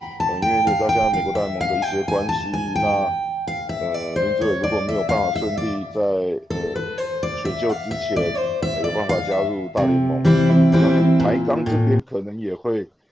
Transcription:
0.00 0.19 B5 loud
0.20 0.41 A5 loud
0.42 0.66 G5 medium
0.67 0.88 F5 loud
0.89 1.13 G5 loud
1.13 1.35 F5 medium
1.35 1.60 E5 medium
1.61 1.82 F5 loud
1.82 2.07 G5 loud
2.08 2.28 G#5 loud
2.29 2.53 A5 loud
2.53 2.75 G#5 loud
2.75 3.44 G5 loud
3.47 3.69 F5 medium
3.69 3.94 E5 medium
3.94 4.16 D5 loud
4.16 4.41 C5 medium
4.41 4.63 C#5 medium
4.63 4.88 D5 medium
4.89 5.08 E5 medium
5.09 5.34 F5 loud
5.36 5.56 E5 medium
5.57 5.72 D5 loud
6.50 6.75 A4 medium
6.76 6.98 B4 medium
6.98 7.22 C5 medium
7.23 7.44 D5 loud
7.45 7.69 E5 loud
7.69 7.90 F5 loud
7.91 8.15 E5 loud
8.16 8.37 D5 loud
8.37 8.62 C5 loud
8.62 8.83 E5 loud
8.84 9.09 D5 loud
9.09 9.31 F5 loud
9.31 9.46 E5 loud
9.77 10.67 C3 medium
10.25 10.49 E3 medium
10.25 10.50 G3 medium
10.25 10.50 C4 medium
10.25 10.48 E4 loud
10.49 10.72 C4 soft
10.49 10.71 E4 medium
10.72 10.96 E3 medium
10.72 10.97 G3 medium
10.72 10.97 C4 loud
10.72 10.96 E4 loud
10.97 11.19 C4 soft
10.97 11.18 E4 medium
11.20 12.00 A#2 loud
11.66 12.00 A2 medium

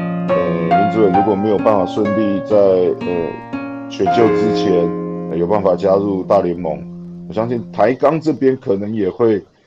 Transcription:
0.00 1.08 A#2 medium
0.00 0.27 F3 soft
0.00 0.70 C#4 soft
0.00 1.08 C#5 soft
0.00 0.25 D#5 medium
0.28 1.13 F3 soft
0.28 0.72 C#5 medium
0.71 1.08 C#4 soft
0.71 1.15 F5 medium
1.14 2.49 A#2 medium
1.14 2.96 G5 medium
1.58 3.51 C#4 soft
2.05 4.00 C#5 soft
2.51 3.99 A#2 soft
3.01 4.00 A#3 soft
3.53 4.00 C#4 soft
4.06 7.72 F2 soft
4.06 7.69 F5 soft
4.11 7.78 F3 soft
4.16 7.82 D#4 soft
4.21 7.87 G#4 soft
4.26 7.93 C5 soft

